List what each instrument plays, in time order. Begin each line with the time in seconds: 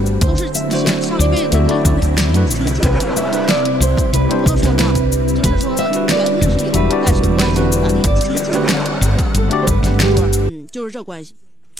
Already playing: fretless electric bass G1, string machine D3 G3 C4 F#5, tine electric piano A3 D4 F#4 G4 B4
0.06 cabasa
0.21 fretless electric bass D2, string machine D3 F#3 C4 E4, nylon-string guitar C5, kick, closed hi-hat, cabasa
0.38 closed hi-hat, cabasa
0.55 nylon-string guitar E5, cabasa
0.68 tine electric piano A3 D4 E4, snare, closed hi-hat, cabasa
0.72 tine electric piano F#4 C5, nylon-string guitar D5
0.87 snare, closed hi-hat, cabasa
1.04 closed hi-hat
1.19 fretless electric bass D2, nylon-string guitar D5, cabasa
1.37 closed hi-hat, cabasa
1.51 fretless electric bass D2, tine electric piano A3 D4 E4 F#4 E5, closed hi-hat, cabasa
1.67 tine electric piano A3 D4 E4 F#4 D5, closed hi-hat
1.84 fretless electric bass D2, tine electric piano A3 D4 E4 F#4 D5, kick, cabasa
2.02 fretless electric bass D2, closed hi-hat, cabasa
2.18 snare, closed hi-hat, cabasa
2.34 fretless electric bass F#2, tine electric piano A3 D4 E4 F#4 B4, closed hi-hat, cabasa
2.50 fretless electric bass A1, cabasa
2.67 fretless electric bass C2, closed hi-hat, cabasa
2.83 fretless electric bass C2, string machine C3 G3 C4, nylon-string guitar B4, kick, closed hi-hat, cabasa
3.00 closed hi-hat, cabasa
3.16 nylon-string guitar E5, cabasa
3.31 tine electric piano G3 C4 D4 E4 B4, closed hi-hat, cabasa
3.49 nylon-string guitar D5, snare, closed hi-hat, cabasa
3.65 closed hi-hat
3.80 fretless electric bass C2, nylon-string guitar C5, cabasa
3.97 kick, closed hi-hat, cabasa
4.13 fretless electric bass C2, nylon-string guitar B4, closed hi-hat, cabasa
4.29 tine electric piano G3 C4 D4 E4 C5, closed hi-hat
4.46 fretless electric bass C2, kick, cabasa
4.59 fretless electric bass C2, tine electric piano G3 C4 D4, snare, closed hi-hat
4.64 tine electric piano E4 B4, cabasa
4.79 nylon-string guitar B4, snare, closed hi-hat, cabasa
4.95 kick, closed hi-hat, cabasa
5.12 cabasa
5.28 cabasa
5.43 fretless electric bass E1, string machine D3, nylon-string guitar B4, kick, closed hi-hat, cabasa
5.61 closed hi-hat, cabasa
5.77 nylon-string guitar E5, cabasa
5.90 tine electric piano G3 D4 E4, closed hi-hat, cabasa
5.95 tine electric piano F#4 B4
6.09 nylon-string guitar D5, snare, closed hi-hat, cabasa
6.26 closed hi-hat
6.41 fretless electric bass E1, cabasa
6.59 closed hi-hat, cabasa
6.72 fretless electric bass E1, tine electric piano G3 D4 E4 F#4 E5, closed hi-hat, cabasa
6.77 nylon-string guitar B4
6.89 tine electric piano G3 D4 E4 F#4 D5, closed hi-hat
7.07 fretless electric bass E1, kick, cabasa
7.23 fretless electric bass E1, closed hi-hat, cabasa
7.39 nylon-string guitar B4, snare, closed hi-hat, cabasa
7.54 tine electric piano G3 D4 E4 F#4 B4, closed hi-hat, cabasa
7.72 cabasa
7.89 cabasa
8.04 fretless electric bass G1, nylon-string guitar D5, string machine F#5, kick, closed hi-hat, cabasa
8.21 closed hi-hat, cabasa
8.37 cabasa
8.52 tine electric piano A3 D4 F#4 G4 B4, closed hi-hat, cabasa
8.69 snare, closed hi-hat, cabasa
8.86 closed hi-hat
9.01 fretless electric bass G1, cabasa
9.19 kick, closed hi-hat, cabasa
9.34 fretless electric bass G1, nylon-string guitar A4, closed hi-hat, cabasa
9.49 tine electric piano A3 D4 F#4 G4 D5, closed hi-hat
9.63 nylon-string guitar C5
9.67 fretless electric bass G1, nylon-string guitar B4, kick, cabasa
9.80 fretless electric bass G1, tine electric piano A3 D4 F#5, snare, closed hi-hat
9.85 tine electric piano G4 B4, cabasa
10.00 nylon-string guitar G4, snare, closed hi-hat, cabasa
10.16 kick, closed hi-hat, cabasa
10.33 cabasa